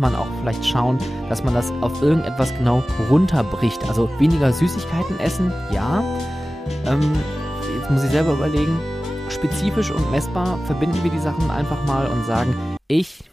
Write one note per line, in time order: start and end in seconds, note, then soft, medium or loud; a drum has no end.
0.00 1.00 D3 medium
0.00 0.52 D4 medium
0.00 0.76 F4 medium
0.05 0.84 A#1 medium
0.05 0.53 A#2 medium
0.05 0.52 D3 medium
0.05 0.53 A#3 medium
0.05 0.53 D4 medium
0.05 0.55 F4 medium
0.05 0.27 D5 medium
0.05 kick medium
0.05 closed hi-hat soft
0.29 1.47 A#3 medium
0.29 0.51 A#4 medium
0.52 0.77 D3 soft
0.52 0.77 A#3 soft
0.52 0.76 D4 soft
0.52 0.75 F4 medium
0.52 1.19 A#4 medium
0.52 closed hi-hat medium
0.76 1.01 A#3 soft
0.76 1.01 D4 soft
0.76 1.00 F4 soft
0.99 1.38 F#1 medium
0.99 1.47 D3 soft
0.99 1.48 A#3 soft
0.99 1.48 D4 soft
0.99 snare medium
0.99 closed hi-hat soft
1.03 1.49 F4 soft
1.22 1.47 D3 medium
1.22 1.48 G4 medium
1.47 2.25 F1 medium
1.47 1.95 F2 medium
1.47 1.95 C3 medium
1.47 1.94 F3 medium
1.47 1.95 A3 medium
1.47 1.95 C4 medium
1.47 1.95 F4 medium
1.47 1.71 A4 medium
1.47 kick medium
1.47 closed hi-hat medium
1.70 2.88 A3 medium
1.70 1.92 C5 medium
1.92 2.40 F3 soft
1.92 2.42 A3 soft
1.92 2.17 C5 medium
1.92 closed hi-hat medium
1.97 2.42 C4 soft
1.97 2.42 F4 medium
2.16 3.36 F4 medium
2.16 2.39 F5 medium
2.40 2.80 C2 medium
2.40 2.65 F3 soft
2.40 2.65 A3 soft
2.40 2.65 C4 soft
2.40 2.63 F4 medium
2.40 2.65 E5 medium
2.40 snare medium
2.40 closed hi-hat soft
2.63 2.88 F3 soft
2.63 2.89 A3 soft
2.63 2.89 C4 soft
2.63 2.89 F4 soft
2.63 2.86 D5 medium
2.87 3.67 F1 medium
2.87 3.36 F2 medium
2.87 3.37 C3 medium
2.87 3.34 F3 medium
2.87 3.34 A3 medium
2.87 3.36 C4 medium
2.87 3.36 F4 medium
2.87 3.12 D5 loud
2.87 kick medium
2.87 closed hi-hat soft
3.10 4.31 A3 medium
3.10 3.34 C5 medium
3.35 3.59 F3 medium
3.35 3.59 A3 medium
3.35 3.60 C4 soft
3.35 3.59 F4 medium
3.35 4.06 C5 medium
3.35 closed hi-hat medium
3.60 3.81 F3 soft
3.60 3.82 A3 soft
3.60 3.82 C4 soft
3.60 3.83 F4 soft
3.82 4.22 B1 medium
3.82 4.30 F3 medium
3.82 4.30 A3 soft
3.82 4.31 C4 medium
3.82 4.31 F4 soft
3.82 snare medium
3.82 closed hi-hat soft
4.05 4.31 F3 medium
4.05 4.55 A4 medium
4.30 5.09 E1 medium
4.30 4.78 E2 medium
4.30 4.78 B2 medium
4.30 4.76 E3 medium
4.30 4.78 G3 medium
4.30 4.78 B3 medium
4.30 4.78 E4 medium
4.30 kick medium
4.30 closed hi-hat soft
4.54 5.96 G3 medium
4.54 4.78 B4 medium
4.76 5.01 E3 medium
4.76 5.02 G3 medium
4.76 5.01 B3 medium
4.76 5.00 E4 medium
4.76 5.00 D5 medium
4.76 closed hi-hat medium
5.01 5.24 E3 soft
5.01 5.25 G3 soft
5.01 5.26 B3 soft
5.01 5.25 E4 soft
5.01 5.49 D5 medium
5.25 5.64 B1 medium
5.25 5.49 E3 soft
5.25 5.50 G3 soft
5.25 5.49 B3 soft
5.25 5.48 E4 soft
5.25 snare medium
5.25 closed hi-hat medium
5.48 5.72 E3 soft
5.48 5.72 G3 soft
5.48 5.72 B3 soft
5.48 5.73 E4 soft
5.48 5.73 F5 medium
5.72 6.51 E1 medium
5.72 6.20 E2 medium
5.72 6.20 B2 medium
5.72 6.19 E3 medium
5.72 6.19 G3 medium
5.72 6.20 B3 medium
5.72 6.20 E4 medium
5.72 6.67 G5 loud
5.72 kick medium
5.72 closed hi-hat medium
5.96 7.14 G3 medium
6.19 6.43 E3 soft
6.19 6.44 G3 medium
6.19 6.43 B3 medium
6.19 6.42 E4 medium
6.19 closed hi-hat medium
6.43 6.64 E3 soft
6.43 6.66 G3 soft
6.43 6.66 B3 soft
6.43 6.66 E4 soft
6.66 7.06 D2 medium
6.66 7.14 E3 medium
6.66 7.13 G3 soft
6.66 7.13 B3 medium
6.66 7.15 E4 medium
6.66 snare soft
6.84 snare medium
6.89 7.13 E3 medium
6.89 7.16 A4 medium
7.00 snare medium
7.13 7.92 G1 medium
7.13 7.61 G2 medium
7.13 7.61 D3 medium
7.13 7.60 G3 medium
7.13 7.60 B3 medium
7.13 7.62 D4 medium
7.13 7.62 G4 medium
7.13 7.39 B4 medium
7.13 kick medium
7.13 crash medium
7.36 8.55 B3 medium
7.36 7.60 D5 medium
7.61 8.06 G3 soft
7.61 8.07 B3 medium
7.61 8.09 D4 medium
7.61 8.08 G4 medium
7.61 7.85 D5 medium
7.61 closed hi-hat medium
7.84 9.03 G4 medium
7.84 8.10 F5 medium
8.08 8.47 D2 medium
8.08 8.55 G3 soft
8.08 8.55 B3 medium
8.08 8.56 D4 soft
8.08 8.55 G4 medium
8.08 8.33 E5 loud
8.08 snare medium
8.08 closed hi-hat soft
8.31 9.50 G3 medium
8.31 8.55 D5 medium
8.55 9.35 G1 medium
8.55 9.03 G2 medium
8.55 9.03 D3 medium
8.55 9.01 G3 medium
8.55 9.02 B3 medium
8.55 9.03 D4 medium
8.55 9.03 G4 medium
8.55 8.80 D5 loud
8.55 kick medium
8.55 closed hi-hat medium
8.78 9.97 B3 medium
8.78 9.02 B4 medium
9.02 9.48 G3 medium
9.02 9.49 B3 medium
9.02 9.50 D4 soft
9.02 9.50 G4 medium
9.02 9.76 B4 medium
9.02 closed hi-hat medium
9.27 9.98 G4 medium
9.49 9.90 D2 medium
9.49 9.97 G3 soft
9.49 9.97 B3 medium
9.49 9.97 D4 medium
9.49 9.98 G4 medium
9.49 snare medium
9.49 closed hi-hat medium
9.74 9.98 G3 medium
9.74 10.01 D5 medium
9.97 10.77 A#1 medium
9.97 10.45 A#2 medium
9.97 10.44 D3 medium
9.97 10.45 A#3 medium
9.97 10.45 D4 medium
9.97 10.47 F4 medium
9.97 10.23 C5 loud
9.97 kick medium
9.97 closed hi-hat medium
10.21 11.40 A#3 medium
10.21 10.45 A#4 medium
10.45 10.92 D3 medium
10.45 10.92 A#3 soft
10.45 10.93 D4 medium
10.45 10.94 F4 medium
10.45 10.71 A#4 medium
10.45 closed hi-hat medium
10.69 12.10 F4 medium
10.69 10.95 G4 medium
10.92 11.32 F2 medium
10.92 11.16 D3 soft
10.92 11.16 A#3 medium
10.92 11.16 D4 medium
10.92 11.15 F4 medium
10.92 11.17 A4 medium
10.92 snare medium
10.92 closed hi-hat soft
11.16 12.35 D3 medium
11.16 11.40 A#3 soft
11.16 11.40 D4 soft
11.16 11.40 F4 soft
11.16 11.38 A#4 medium
11.39 12.18 A#1 loud
11.39 11.87 A#2 medium
11.39 11.85 D3 medium
11.39 11.87 A#3 medium
11.39 11.87 D4 medium
11.39 11.88 F4 medium
11.39 11.61 A#4 loud
11.39 kick medium
11.39 closed hi-hat medium
11.63 12.77 A#3 medium
11.63 11.85 D5 medium
11.86 12.33 D3 medium
11.86 12.34 A#3 medium
11.86 12.34 D4 medium
11.86 12.36 F4 medium
11.86 12.60 D5 medium
11.86 closed hi-hat medium
12.10 12.77 F4 medium
12.34 12.74 F2 medium
12.34 12.58 D3 soft
12.34 12.59 A#3 soft
12.34 12.58 D4 soft
12.34 12.57 F4 medium
12.34 snare medium
12.34 closed hi-hat soft
12.59 12.77 D3 medium
12.59 12.77 A#3 soft
12.59 12.77 D4 soft
12.59 12.77 F4 soft
12.59 12.77 G4 medium